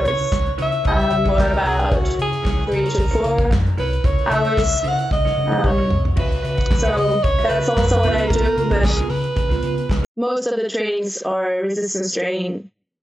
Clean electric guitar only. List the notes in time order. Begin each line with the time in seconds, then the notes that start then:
0.06 E4 B4 C#5
0.18 E4 B4 C#5
0.33 muted clean electric guitar stroke
0.46 muted clean electric guitar stroke
0.58 E4 B4 C#5
0.72 E4 B4 C#5
0.84 E4 B4 C#5
0.98 muted clean electric guitar stroke
1.10 muted clean electric guitar stroke
1.24 E4 B4 C#5
1.37 muted clean electric guitar stroke
1.51 E4 B4 C#5
1.64 muted clean electric guitar stroke
1.78 muted clean electric guitar stroke
1.90 muted clean electric guitar stroke
2.04 E4 A#4 C#5
2.17 E4 A#4 C#5
2.31 muted clean electric guitar stroke
2.43 E4 A#4 C#5
2.57 muted clean electric guitar stroke
2.70 muted clean electric guitar stroke
2.83 E4 A#4 C#5
2.96 muted clean electric guitar stroke
3.11 E4 A#4 C#5
3.24 E4 A#4 C#5
3.39 muted clean electric guitar stroke
3.66 muted clean electric guitar stroke
3.77 E4 A#4 C#5
3.92 muted clean electric guitar stroke
4.04 E4 A#4 C#5
4.30 E4 A#4 C#5
4.44 E4 A#4 C#5
4.57 muted clean electric guitar stroke
4.72 muted clean electric guitar stroke
4.83 E4 A#4 C#5
4.99 E4 A#4
5.11 muted clean electric guitar stroke
5.25 E4 A#4 C#5
5.38 E4 A#4 C#5
5.52 muted clean electric guitar stroke
5.63 muted clean electric guitar stroke
5.78 E4 A#4 C#5
5.90 muted clean electric guitar stroke
6.04 muted clean electric guitar stroke
6.16 F#4 B4 E5
6.30 muted clean electric guitar stroke
6.42 F#4 B4 E5
6.57 F#4 B4 F#5
6.71 muted clean electric guitar stroke
6.85 F#4 B4 F#5
6.98 muted clean electric guitar stroke
7.13 muted clean electric guitar stroke
7.25 muted clean electric guitar stroke
7.39 F#4 B4 E5
7.51 F#4 B4 E5
7.66 muted clean electric guitar stroke
7.78 muted clean electric guitar stroke
7.91 muted clean electric guitar stroke
8.05 B3 F4 A#4
8.18 B3 F4 A#4
8.30 B3 F4 A#4
8.45 muted clean electric guitar stroke
8.56 B3 F4 B4
8.70 B3 F4 A#4
8.83 muted clean electric guitar stroke
8.97 B3 F4 A#4
9.09 muted clean electric guitar stroke
9.22 muted clean electric guitar stroke
9.36 muted clean electric guitar stroke
9.49 B3 F4 B4
9.63 B3 F4 B4
9.77 muted clean electric guitar stroke
9.89 muted clean electric guitar stroke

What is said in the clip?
It's um, more about three to four hours. Um, so that's also what I do, but most of the trainings are resistance training